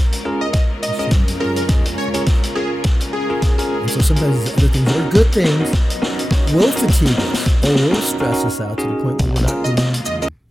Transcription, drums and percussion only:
0.12 closed hi-hat
0.53 kick, snare, closed hi-hat
0.83 closed hi-hat
1.11 kick, snare, closed hi-hat
1.28 closed hi-hat
1.56 closed hi-hat
1.69 kick, snare, closed hi-hat
1.85 closed hi-hat
2.14 closed hi-hat
2.26 kick, snare, closed hi-hat
2.43 closed hi-hat
2.84 kick, snare, closed hi-hat
3.00 closed hi-hat
3.42 kick, snare, closed hi-hat
3.59 closed hi-hat
3.88 closed hi-hat
3.99 kick, snare, closed hi-hat
4.16 closed hi-hat
4.46 closed hi-hat
4.58 kick, snare, closed hi-hat
4.74 closed hi-hat
4.87 snare
5.15 kick, snare, closed hi-hat
5.32 closed hi-hat
5.44 snare
5.73 kick, snare, closed hi-hat
5.90 closed hi-hat
6.02 snare
6.19 closed hi-hat
6.31 kick, snare, closed hi-hat
6.47 closed hi-hat
6.60 snare
6.77 closed hi-hat
6.88 kick, snare, closed hi-hat
7.05 snare, closed hi-hat
7.18 snare
7.34 snare, closed hi-hat
7.46 kick, snare, closed hi-hat
7.63 snare, closed hi-hat
7.75 snare
7.93 snare
9.19 kick, closed hi-hat, maracas
9.36 closed hi-hat
9.48 maracas
9.65 maracas
9.77 snare, closed hi-hat, maracas
9.94 closed hi-hat
10.05 maracas
10.22 maracas

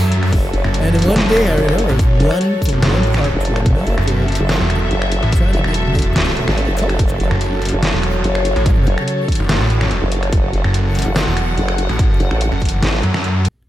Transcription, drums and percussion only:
0.12 closed hi-hat
0.23 finger snap, closed hi-hat
0.33 kick, closed hi-hat
0.53 closed hi-hat
0.64 finger snap
0.74 closed hi-hat
0.95 closed hi-hat
0.99 closed hi-hat
1.02 closed hi-hat
1.16 snare, closed hi-hat
1.37 finger snap, closed hi-hat
1.58 closed hi-hat
1.69 finger snap
1.78 closed hi-hat
1.89 closed hi-hat
1.99 kick, closed hi-hat
2.20 closed hi-hat
2.31 finger snap
2.41 closed hi-hat
2.62 kick, closed hi-hat
2.65 closed hi-hat
2.69 closed hi-hat
2.83 snare, closed hi-hat
3.03 closed hi-hat
3.14 finger snap, snare
3.24 closed hi-hat
3.45 closed hi-hat
3.56 finger snap, closed hi-hat
3.66 kick, closed hi-hat
3.87 closed hi-hat
3.98 finger snap
4.08 closed hi-hat
4.28 closed hi-hat
4.32 closed hi-hat
4.35 closed hi-hat
4.49 snare, closed hi-hat
4.70 finger snap, closed hi-hat
4.91 closed hi-hat
5.02 finger snap
5.12 closed hi-hat
5.23 closed hi-hat
5.32 kick, closed hi-hat
5.53 closed hi-hat
5.64 finger snap
5.74 closed hi-hat
5.95 kick, closed hi-hat
5.99 closed hi-hat
6.02 closed hi-hat
6.16 snare, closed hi-hat
6.37 closed hi-hat
6.48 finger snap, snare
6.58 closed hi-hat
6.78 closed hi-hat
6.89 finger snap, closed hi-hat
6.99 kick, closed hi-hat
7.20 closed hi-hat
7.31 finger snap
7.41 closed hi-hat
7.62 closed hi-hat
7.65 closed hi-hat
7.69 closed hi-hat
7.83 snare, closed hi-hat
8.03 finger snap, closed hi-hat
8.24 closed hi-hat
8.35 finger snap
8.45 closed hi-hat
8.56 closed hi-hat
8.66 kick, closed hi-hat
8.87 closed hi-hat
8.98 finger snap
9.08 closed hi-hat
9.28 kick, closed hi-hat
9.32 closed hi-hat
9.35 closed hi-hat
9.49 snare, closed hi-hat
9.70 closed hi-hat
9.81 finger snap, snare
9.91 closed hi-hat
10.12 closed hi-hat
10.23 finger snap, closed hi-hat
10.33 kick, closed hi-hat
10.53 closed hi-hat
10.64 finger snap
10.74 closed hi-hat
10.95 closed hi-hat
10.99 closed hi-hat
11.02 closed hi-hat
11.16 snare, closed hi-hat
11.37 finger snap, closed hi-hat
11.58 closed hi-hat
11.68 finger snap
11.78 closed hi-hat
11.89 closed hi-hat
11.99 kick, closed hi-hat
12.20 closed hi-hat
12.31 finger snap
12.41 closed hi-hat
12.62 kick, closed hi-hat
12.65 closed hi-hat
12.69 closed hi-hat
12.83 snare, closed hi-hat
13.03 closed hi-hat
13.14 finger snap, snare
13.24 closed hi-hat
13.45 closed hi-hat

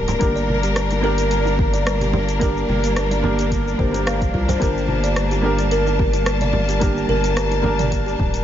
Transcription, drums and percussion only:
0.08 closed hi-hat, low conga, shaker
0.21 kick, closed hi-hat, shaker
0.37 shaker
0.49 high bongo, high conga
0.63 closed hi-hat, shaker
0.76 cross-stick, closed hi-hat, shaker
0.91 closed hi-hat, high bongo, shaker
1.18 closed hi-hat, shaker
1.31 closed hi-hat, shaker
1.45 high bongo, shaker
1.59 kick
1.73 closed hi-hat, high bongo, shaker
1.87 cross-stick, closed hi-hat, shaker
2.01 closed hi-hat, high conga, shaker
2.13 low conga
2.29 closed hi-hat, shaker
2.41 kick, closed hi-hat, shaker
2.57 shaker
2.69 high bongo, high conga
2.84 closed hi-hat, shaker
2.96 cross-stick, closed hi-hat, shaker
3.11 closed hi-hat, high bongo, shaker
3.24 low conga
3.39 closed hi-hat, shaker
3.52 kick, closed hi-hat, shaker
3.68 shaker
3.79 kick, high conga
3.94 closed hi-hat, shaker
4.07 cross-stick, closed hi-hat, shaker
4.21 kick, closed hi-hat, shaker
4.34 kick
4.49 closed hi-hat, low conga, shaker
4.62 kick, closed hi-hat, shaker
4.78 shaker
4.88 high bongo, high conga
5.04 closed hi-hat, shaker
5.16 cross-stick, closed hi-hat, shaker
5.31 closed hi-hat, high bongo, shaker
5.59 closed hi-hat, shaker
5.71 closed hi-hat, shaker
5.87 high bongo, shaker
5.99 kick
6.13 closed hi-hat, high bongo, shaker
6.26 cross-stick, closed hi-hat, shaker
6.41 closed hi-hat, high conga, shaker
6.53 low conga
6.69 closed hi-hat, shaker
6.82 kick, closed hi-hat, shaker
6.97 shaker
7.08 high bongo, high conga
7.24 closed hi-hat, shaker
7.37 cross-stick, closed hi-hat, shaker
7.51 closed hi-hat, high bongo, shaker
7.64 low conga
7.79 closed hi-hat, mid tom, shaker
7.92 kick, closed hi-hat, shaker
8.08 shaker
8.19 kick, high conga
8.34 closed hi-hat, shaker

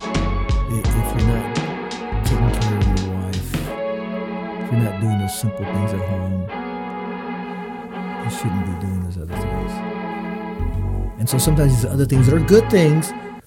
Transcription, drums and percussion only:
0.00 closed hi-hat
0.14 snare, closed hi-hat
0.49 kick, closed hi-hat
0.84 kick, closed hi-hat
1.19 kick, closed hi-hat
1.55 snare, closed hi-hat
1.91 closed hi-hat
2.26 kick, closed hi-hat
2.48 snare
2.62 closed hi-hat
2.82 kick, closed hi-hat
2.97 closed hi-hat
3.33 closed hi-hat
3.54 snare

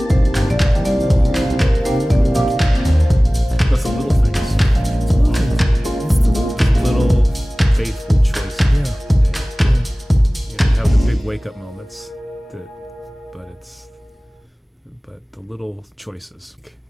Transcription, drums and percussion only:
0.00 closed hi-hat
0.10 kick, closed hi-hat, cabasa
0.25 closed hi-hat, cabasa
0.35 clap, open hi-hat, cabasa
0.50 closed hi-hat, cabasa
0.60 kick, clap, closed hi-hat, cabasa
0.75 closed hi-hat, cabasa
0.85 open hi-hat, cabasa
1.00 cabasa
1.10 kick, closed hi-hat, cabasa
1.25 closed hi-hat, cabasa
1.35 clap, open hi-hat, cabasa
1.50 closed hi-hat, cabasa
1.60 kick, clap, closed hi-hat, cabasa
1.75 closed hi-hat, cabasa
1.85 open hi-hat, cabasa
2.00 closed hi-hat, cabasa
2.10 kick, closed hi-hat, cabasa
2.25 closed hi-hat, cabasa
2.35 open hi-hat, cabasa
2.50 closed hi-hat, cabasa
2.60 kick, clap, closed hi-hat, cabasa
2.75 closed hi-hat, cabasa
2.85 open hi-hat, cabasa
3.00 closed hi-hat, cabasa
3.10 kick, closed hi-hat, cabasa
3.25 closed hi-hat, cabasa
3.34 open hi-hat, cabasa
3.50 cabasa
3.60 kick, clap, closed hi-hat, cabasa
3.75 closed hi-hat, cabasa
3.85 open hi-hat, cabasa
4.00 closed hi-hat, cabasa
4.10 kick, closed hi-hat, cabasa
4.25 closed hi-hat, cabasa
4.35 clap, open hi-hat, cabasa
4.50 closed hi-hat, cabasa
4.60 kick, clap, closed hi-hat, cabasa
4.75 closed hi-hat, cabasa
4.85 open hi-hat, cabasa
5.01 cabasa
5.10 kick, closed hi-hat, cabasa
5.25 closed hi-hat, cabasa
5.35 clap, open hi-hat, cabasa
5.50 cabasa
5.60 kick, clap, closed hi-hat, cabasa
5.75 closed hi-hat, cabasa
5.85 open hi-hat, cabasa
6.00 closed hi-hat, cabasa
6.10 kick, closed hi-hat, cabasa
6.25 closed hi-hat, cabasa
6.35 open hi-hat, cabasa
6.49 closed hi-hat, cabasa
6.60 kick, clap, closed hi-hat, cabasa
6.74 closed hi-hat, cabasa
6.85 open hi-hat, cabasa
7.00 closed hi-hat, cabasa
7.10 kick, closed hi-hat, cabasa
7.25 closed hi-hat, cabasa
7.35 open hi-hat, cabasa
7.50 cabasa
7.60 kick, clap, closed hi-hat, cabasa
7.75 closed hi-hat, cabasa
7.85 open hi-hat, cabasa
8.00 closed hi-hat, cabasa
8.10 kick, closed hi-hat, cabasa
8.25 closed hi-hat, cabasa
8.35 clap, open hi-hat, cabasa
8.50 closed hi-hat, cabasa
8.60 kick, clap, closed hi-hat, cabasa
8.75 closed hi-hat, cabasa
8.85 open hi-hat, cabasa
9.00 cabasa
9.10 kick, closed hi-hat, cabasa
9.25 closed hi-hat, cabasa
9.35 clap, open hi-hat, cabasa
9.51 cabasa
9.60 kick, clap, closed hi-hat, cabasa
9.75 closed hi-hat, cabasa
9.85 open hi-hat, cabasa
9.99 closed hi-hat, cabasa
10.10 kick, closed hi-hat, cabasa
10.25 closed hi-hat, cabasa
10.35 open hi-hat, cabasa
10.50 closed hi-hat, cabasa
10.60 kick, clap, closed hi-hat, cabasa
10.75 closed hi-hat, cabasa
10.85 kick, crash, cabasa
11.01 cabasa

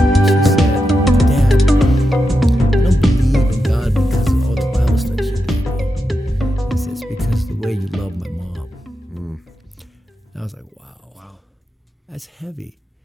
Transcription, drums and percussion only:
0.15 closed hi-hat, cabasa
0.28 closed hi-hat
0.45 closed hi-hat, tabla ge, low conga, cabasa
0.58 kick, snare, closed hi-hat, cabasa
0.75 tabla na, cabasa
0.89 closed hi-hat, tabla na, tabla ge
1.07 closed hi-hat, cabasa
1.20 kick, closed hi-hat, low conga, cabasa
1.38 cabasa
1.51 closed hi-hat
1.60 closed hi-hat
1.68 closed hi-hat, tabla na, cabasa
1.81 kick, low conga, cabasa
1.99 cabasa
2.12 tabla na, tabla tin
2.30 tabla na, cabasa
2.43 kick, cabasa
2.60 low conga, cabasa
2.91 tabla ge, cabasa
3.04 kick, snare, tabla tin, cabasa
3.21 tabla ge, cabasa
3.34 low conga
3.52 cabasa
3.65 kick, cabasa
3.82 cabasa
3.95 tabla na, tabla ge
4.13 tabla tin, low conga, cabasa
4.26 kick, cabasa
4.44 cabasa
4.57 tabla na, tabla tin
4.74 tabla na, cabasa
4.87 kick, low conga, cabasa
5.05 cabasa
5.35 tabla ge, cabasa
5.49 kick, snare, cabasa
5.66 tabla na, low conga, cabasa
5.80 tabla ge
5.97 cabasa
6.10 kick, cabasa
6.28 cabasa
6.40 low conga
6.58 tabla na, cabasa
6.71 kick, cabasa
6.89 cabasa
7.20 low conga, cabasa
7.33 kick, cabasa
7.50 cabasa
7.80 cabasa
7.94 kick, snare, low conga, cabasa
8.11 cabasa
8.42 cabasa
8.55 kick, cabasa
8.72 low conga, cabasa
9.03 cabasa
9.16 kick, cabasa
9.33 cabasa
9.46 low conga
9.64 cabasa
9.78 kick, cabasa
9.95 cabasa
10.26 low conga, cabasa
10.39 kick, snare
10.87 cabasa
11.00 kick, low conga, cabasa

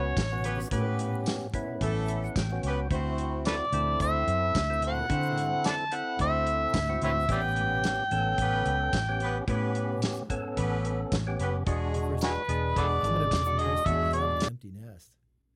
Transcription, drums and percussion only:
0.17 kick, snare, closed hi-hat, tambourine
0.44 closed hi-hat
0.71 kick, closed hi-hat
0.99 closed hi-hat
1.26 snare, closed hi-hat, tambourine
1.54 kick, closed hi-hat
1.81 kick, closed hi-hat
2.08 closed hi-hat
2.36 kick, snare, closed hi-hat, tambourine
2.63 closed hi-hat
2.91 kick, closed hi-hat
3.18 closed hi-hat
3.45 snare, closed hi-hat, tambourine
3.73 closed hi-hat
4.00 kick, closed hi-hat
4.28 closed hi-hat
4.55 kick, snare, closed hi-hat, tambourine
4.82 closed hi-hat
5.10 kick, closed hi-hat
5.38 closed hi-hat
5.64 snare, closed hi-hat, tambourine
5.92 closed hi-hat
6.19 kick, closed hi-hat
6.46 closed hi-hat
6.74 kick, snare, closed hi-hat, tambourine
7.02 closed hi-hat
7.29 kick, closed hi-hat
7.56 closed hi-hat
7.84 snare, closed hi-hat, tambourine
8.11 closed hi-hat
8.38 kick, closed hi-hat
8.66 closed hi-hat
8.93 kick, snare, closed hi-hat, tambourine
9.20 closed hi-hat
9.48 kick, closed hi-hat
9.75 closed hi-hat
10.02 snare, closed hi-hat, tambourine
10.30 kick, closed hi-hat
10.57 kick, closed hi-hat
10.85 closed hi-hat
11.12 kick, snare, closed hi-hat, tambourine
11.39 closed hi-hat
11.67 kick, closed hi-hat
11.94 closed hi-hat
12.21 snare, closed hi-hat, tambourine
12.49 closed hi-hat
12.76 kick, closed hi-hat
13.04 closed hi-hat
13.31 kick, snare, closed hi-hat, tambourine
13.59 closed hi-hat
13.86 kick, closed hi-hat
14.13 closed hi-hat
14.40 snare, closed hi-hat, tambourine

